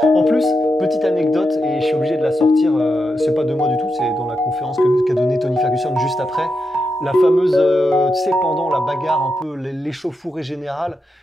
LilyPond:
\new Staff \with { instrumentName = "Celesta" } { \time 6/8 \key ees \minor \tempo 4. = 51 << { ees'16 bes'16 ges''16 bes'16 ees''16 bes'16 ees'16 ees''16 ges''16 bes'16 ees''16 bes'16 | ees'8 ees''8 bes'8 ges''8 aes''8 ges''8 | ges'8 ees''8 ges''8 bes''8 ces'''8 bes''8 | ges'8 des''8 ges''8 bes''8 ces'''8 bes''8 | } \\ { ees''4. r4. | r2. | r2. | r2. | } >> }